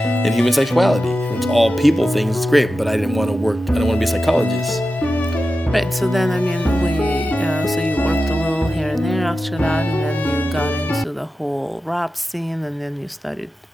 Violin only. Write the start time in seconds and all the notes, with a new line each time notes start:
Already playing: E5
0.39 D5
0.72 B4
3.71 E5
5.04 D5
5.37 C#5
5.70 B4
6.36 D5
6.69 E5
7.01 F#5
7.33 E5
9.58 A4
10.07 C#5
10.56 D5
10.89 A4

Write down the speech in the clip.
and human sexuality. It's all people things. It's great, but I didn't want to work. I don't want to be a psychologist. Right. So then, I mean, we. Uh, so you worked a little here and there after that, and then you got into the whole rap scene, and then you started.